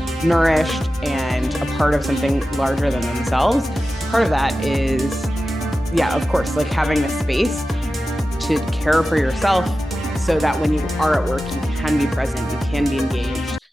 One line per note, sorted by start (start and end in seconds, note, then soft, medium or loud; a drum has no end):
0.00 1.21 C3 loud
0.00 1.21 C4 loud
0.00 3.72 G4 medium
0.00 1.75 C5 medium
0.00 3.72 G5 loud
0.07 0.17 D2 loud
0.07 0.19 G4 medium
0.07 open hi-hat loud
0.07 ride medium
0.20 0.29 D2 medium
0.20 0.31 C4 medium
0.20 shaker medium
0.32 0.44 G5 medium
0.32 kick loud
0.32 mid tom loud
0.32 shaker medium
0.45 0.54 D2 medium
0.45 0.56 D#4 medium
0.45 shaker medium
0.56 0.66 D2 medium
0.56 0.69 C4 medium
0.56 open hi-hat medium
0.56 ride medium
0.69 0.78 D2 medium
0.69 0.81 C5 medium
0.69 cross-stick medium
0.69 mid tom loud
0.69 shaker medium
0.81 0.86 C4 medium
0.81 kick loud
0.81 shaker medium
0.94 1.03 D2 medium
0.94 1.05 C4 medium
0.94 shaker medium
1.06 1.16 D2 loud
1.06 1.18 C4 loud
1.06 mid tom loud
1.06 open hi-hat loud
1.06 ride medium
1.18 1.28 D2 loud
1.18 1.30 C5 loud
1.18 shaker medium
1.30 1.95 D3 loud
1.30 1.95 D4 loud
1.30 1.42 G5 medium
1.30 kick loud
1.30 shaker medium
1.43 1.52 D2 medium
1.43 1.48 D#4 medium
1.43 mid tom medium
1.43 shaker medium
1.55 1.65 D2 medium
1.55 1.67 C4 medium
1.55 cross-stick medium
1.55 open hi-hat medium
1.55 ride medium
1.68 1.77 D2 loud
1.68 1.79 C5 medium
1.68 shaker medium
1.79 1.88 C4 loud
1.79 3.74 A#4 medium
1.79 kick loud
1.79 mid tom medium
1.79 shaker medium
1.92 2.01 D2 medium
1.92 2.03 C4 medium
1.92 shaker medium
2.04 2.14 D2 loud
2.04 2.68 C3 loud
2.04 2.68 C4 loud
2.04 2.16 G4 medium
2.04 open hi-hat loud
2.04 ride medium
2.17 2.26 D2 medium
2.17 2.28 C4 medium
2.17 mid tom loud
2.17 shaker medium
2.29 2.41 G5 medium
2.29 kick loud
2.29 shaker medium
2.41 2.51 D2 medium
2.41 2.53 D#4 medium
2.41 cross-stick medium
2.41 shaker medium
2.53 2.63 D2 medium
2.53 2.65 C4 medium
2.53 mid tom medium
2.53 open hi-hat loud
2.53 ride medium
2.66 2.75 D2 medium
2.66 2.77 C5 medium
2.66 shaker medium
2.78 3.67 A#2 loud
2.78 3.67 A#3 loud
2.78 2.83 C4 medium
2.78 kick loud
2.78 shaker medium
2.91 3.00 D2 medium
2.91 3.02 C4 medium
2.91 mid tom medium
2.91 shaker medium
3.02 3.12 D2 loud
3.02 3.08 D#5 medium
3.02 open hi-hat loud
3.02 ride medium
3.15 3.24 D2 medium
3.15 3.26 G5 medium
3.15 shaker medium
3.27 3.36 C4 loud
3.27 kick loud
3.27 cross-stick soft
3.27 mid tom medium
3.27 shaker medium
3.40 3.49 D2 medium
3.40 3.48 C5 medium
3.40 shaker medium
3.52 3.61 D2 loud
3.52 3.60 C5 loud
3.52 open hi-hat medium
3.52 ride medium
3.64 3.73 D2 medium
3.64 3.69 C4 medium
3.64 mid tom loud
3.64 shaker medium
3.76 5.14 A2 loud
3.76 5.14 A3 loud
3.76 3.85 D4 loud
3.76 7.66 F4 medium
3.76 9.62 D5 medium
3.76 5.71 A5 medium
3.76 kick loud
3.76 mid tom medium
3.76 crash medium
3.76 shaker medium
3.89 3.98 D2 medium
3.89 4.00 D4 medium
3.89 shaker medium
4.01 4.11 D2 loud
4.01 4.13 A4 medium
4.01 open hi-hat loud
4.01 ride medium
4.14 4.23 D2 medium
4.14 4.25 D4 medium
4.14 mid tom loud
4.14 shaker medium
4.25 4.38 A5 medium
4.25 kick loud
4.25 cross-stick medium
4.25 shaker medium
4.38 4.47 D2 medium
4.38 4.49 F4 medium
4.38 shaker medium
4.50 4.60 D2 loud
4.50 4.62 D4 medium
4.50 mid tom loud
4.50 open hi-hat loud
4.50 ride medium
4.63 4.72 D2 loud
4.63 4.74 D5 medium
4.63 shaker medium
4.75 4.80 D4 medium
4.75 kick loud
4.75 shaker medium
4.87 4.96 D2 medium
4.87 4.98 D4 medium
4.87 mid tom loud
4.87 shaker medium
4.99 5.09 D2 loud
4.99 5.11 D4 loud
4.99 open hi-hat loud
4.99 ride medium
5.12 5.21 D2 medium
5.12 5.23 D5 loud
5.12 cross-stick soft
5.12 shaker medium
5.24 5.88 A2 loud
5.24 5.88 A3 loud
5.24 5.36 A5 medium
5.24 kick loud
5.24 mid tom medium
5.24 shaker medium
5.36 5.46 D2 medium
5.36 5.41 F4 medium
5.36 shaker medium
5.48 5.58 D2 loud
5.48 5.60 D4 medium
5.48 open hi-hat medium
5.48 ride medium
5.61 5.70 D2 medium
5.61 5.72 D5 medium
5.61 mid tom medium
5.61 shaker medium
5.73 5.82 D4 loud
5.73 7.68 G5 medium
5.73 kick loud
5.73 shaker medium
5.86 5.95 D2 medium
5.86 5.97 D4 medium
5.86 shaker medium
5.97 6.07 D2 loud
5.97 6.62 C3 loud
5.97 6.62 C4 loud
5.97 6.10 A4 medium
5.97 cross-stick medium
5.97 mid tom medium
5.97 open hi-hat loud
5.97 ride medium
6.10 6.19 D2 medium
6.10 6.21 D4 medium
6.10 shaker medium
6.22 6.34 A5 medium
6.22 kick loud
6.22 shaker medium
6.35 6.44 D2 medium
6.35 6.46 F4 medium
6.35 mid tom medium
6.35 shaker medium
6.47 6.57 D2 medium
6.47 6.59 D4 medium
6.47 open hi-hat loud
6.47 ride medium
6.59 6.69 D2 medium
6.59 6.71 D5 medium
6.59 shaker medium
6.71 7.60 D3 loud
6.71 7.60 D4 loud
6.71 6.77 D4 medium
6.71 kick loud
6.71 mid tom loud
6.71 shaker medium
6.84 6.93 D2 medium
6.84 6.95 D4 medium
6.84 cross-stick medium
6.84 shaker medium
6.96 7.06 D2 loud
6.96 7.08 D4 loud
6.96 open hi-hat loud
6.96 ride medium
7.09 7.18 D2 medium
7.09 7.20 D5 loud
7.09 mid tom medium
7.09 shaker medium
7.20 7.33 A5 medium
7.20 kick loud
7.20 shaker medium
7.33 7.42 D2 medium
7.33 7.38 F4 medium
7.33 shaker medium
7.45 7.55 D2 loud
7.45 7.57 D4 medium
7.45 mid tom medium
7.45 open hi-hat medium
7.45 ride medium
7.58 7.67 D2 loud
7.58 7.69 D5 medium
7.58 shaker medium
7.70 9.08 A#2 loud
7.70 9.08 A#3 loud
7.70 7.79 D4 loud
7.70 13.58 G4 medium
7.70 13.58 A#5 loud
7.70 kick loud
7.70 cross-stick medium
7.70 shaker medium
7.82 7.92 D2 medium
7.82 7.94 D4 medium
7.82 mid tom medium
7.82 shaker medium
7.94 8.04 D2 loud
7.94 8.06 A#4 medium
7.94 open hi-hat loud
7.94 ride medium
8.07 8.16 D2 medium
8.07 8.18 D4 medium
8.07 shaker medium
8.19 8.31 A#5 medium
8.19 kick loud
8.19 mid tom medium
8.19 shaker medium
8.32 8.41 D2 medium
8.32 8.43 G4 medium
8.32 shaker medium
8.43 8.53 D2 medium
8.43 8.56 D4 medium
8.43 open hi-hat loud
8.43 ride medium
8.56 8.65 D2 loud
8.56 8.67 D5 medium
8.56 cross-stick medium
8.56 mid tom medium
8.56 shaker medium
8.68 8.73 D4 medium
8.68 kick loud
8.68 shaker medium
8.81 8.90 D2 medium
8.81 8.91 D4 medium
8.81 shaker medium
8.93 9.02 D2 loud
8.93 9.05 D4 loud
8.93 mid tom medium
8.93 open hi-hat loud
8.93 ride medium
9.05 9.14 D2 medium
9.05 9.17 D5 loud
9.05 shaker medium
9.17 9.81 A2 loud
9.17 9.81 A3 loud
9.17 9.29 A#5 medium
9.17 kick loud
9.17 shaker medium
9.30 9.39 D2 medium
9.30 9.35 G4 medium
9.30 mid tom medium
9.30 shaker medium
9.42 9.52 D2 loud
9.42 9.54 D4 medium
9.42 cross-stick soft
9.42 open hi-hat loud
9.42 ride medium
9.54 9.64 D2 medium
9.54 9.66 D5 medium
9.54 shaker medium
9.66 9.75 D4 loud
9.66 11.61 C5 medium
9.66 kick loud
9.66 mid tom medium
9.66 shaker medium
9.79 9.88 D2 medium
9.79 9.90 D4 medium
9.79 shaker medium
9.91 10.01 D2 loud
9.91 10.55 G2 loud
9.91 10.55 G3 loud
9.91 10.03 A#4 medium
9.91 open hi-hat loud
9.91 ride medium
10.04 10.13 D2 medium
10.04 10.15 D4 medium
10.04 mid tom medium
10.04 shaker medium
10.15 10.28 A#5 medium
10.15 kick loud
10.15 shaker medium
10.28 10.37 D2 medium
10.28 10.40 G4 medium
10.28 cross-stick medium
10.28 shaker medium
10.40 10.50 D2 medium
10.40 10.52 D4 medium
10.40 mid tom medium
10.40 open hi-hat loud
10.40 ride medium
10.53 10.62 D2 medium
10.53 10.64 D5 medium
10.53 shaker medium
10.65 11.54 F3 loud
10.65 10.70 D4 medium
10.65 kick loud
10.65 shaker medium
10.77 10.87 D2 medium
10.77 10.89 D4 medium
10.77 mid tom medium
10.77 shaker medium
10.89 10.99 D2 loud
10.89 10.98 A#4 medium
10.89 open hi-hat loud
10.89 ride medium
11.02 11.11 D2 medium
11.02 11.10 G4 medium
11.02 shaker medium
11.14 11.23 G4 medium
11.14 kick loud
11.14 cross-stick medium
11.14 mid tom medium
11.14 shaker medium
11.27 11.40 C2 medium
11.27 11.35 A#4 medium
11.27 shaker medium
11.38 11.48 D1 medium
11.38 11.47 A#4 medium
11.38 open hi-hat medium
11.38 ride medium
11.51 11.60 D2 medium
11.51 11.62 D4 medium
11.51 mid tom medium
11.51 shaker medium
11.63 13.01 A#2 loud
11.63 13.01 A#3 loud
11.63 11.72 D#4 loud
11.63 13.58 G5 medium
11.63 kick loud
11.63 mid tom medium
11.63 shaker medium
11.76 11.85 D2 medium
11.76 11.87 D#4 medium
11.76 shaker medium
11.88 11.98 D2 loud
11.88 12.00 A#4 medium
11.88 open hi-hat loud
11.88 ride medium
12.00 12.10 D2 medium
12.00 12.12 D#4 medium
12.00 mid tom loud
12.00 shaker medium
12.12 12.24 A#5 medium
12.12 kick loud
12.12 cross-stick medium
12.12 shaker medium
12.25 12.34 D2 medium
12.25 12.36 G4 medium
12.25 shaker medium
12.37 12.47 D2 loud
12.37 12.49 D#4 medium
12.37 mid tom loud
12.37 open hi-hat loud
12.37 ride medium
12.50 12.59 D2 medium
12.50 12.61 D#5 medium
12.50 shaker medium
12.61 12.67 D#4 medium
12.61 kick loud
12.61 shaker medium
12.74 12.83 D2 medium
12.74 12.85 D#4 medium
12.74 mid tom medium
12.74 shaker medium
12.86 12.96 D2 loud
12.86 12.98 D#4 loud
12.86 open hi-hat loud
12.86 ride medium
12.99 13.08 D2 medium
12.99 13.10 D#5 loud
12.99 cross-stick medium
12.99 shaker medium
13.10 13.58 C3 loud
13.10 13.58 C4 loud
13.10 13.23 A#5 medium
13.10 kick loud
13.10 mid tom medium
13.10 shaker medium
13.23 13.33 D2 medium
13.23 13.28 G4 medium
13.23 shaker medium
13.35 13.45 D2 loud
13.35 13.47 D#4 medium
13.35 open hi-hat medium
13.35 ride medium
13.48 13.57 D2 medium
13.48 13.58 D#5 medium
13.48 mid tom medium
13.48 shaker medium